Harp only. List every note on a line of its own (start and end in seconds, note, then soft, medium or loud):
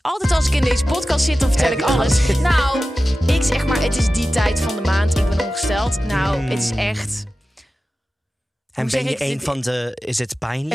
0.24 0.69 C5 medium
0.63 2.56 C#5 medium
1.65 3.43 D#5 medium
2.11 2.56 B4 medium
2.50 4.48 C5 medium
3.52 3.98 D5 medium
3.99 4.43 D5 medium
4.37 5.86 D#5 medium
5.39 6.31 F5 medium
5.86 7.65 D#5 medium
6.25 7.86 F#5 medium
7.27 9.39 A#4 medium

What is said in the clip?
Altijd als ik in deze podcast zit, dan vertel Heb ik alles. al- Nou, ik zeg maar, het is die tijd van de maand. Ik ben ongesteld. Nou, het is echt. En ben je een van de... Is het pijnlijk?